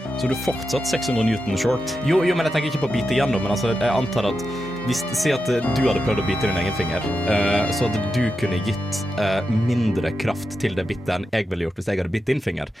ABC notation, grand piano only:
X:1
M:6/8
L:1/8
Q:3/8=43
K:Cm
V:1 name="Grand piano"
C,,3 [CEG]3 | C,,3 [CFA]3 | [C,,CEG]3 [F,,DA]3 | G,,3 [=B,DG]3 |]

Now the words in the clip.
Så du er fortsatt 600 newton short. Jo, jo, men jeg tenker ikke på å bite gjennom. Men altså, jeg antar at hvis, Si at du hadde prøvd å bite din egen finger. eh, så hadde du kunne gitt mindre kraft til det bittet enn jeg ville gjort hvis jeg hadde bitt din finger.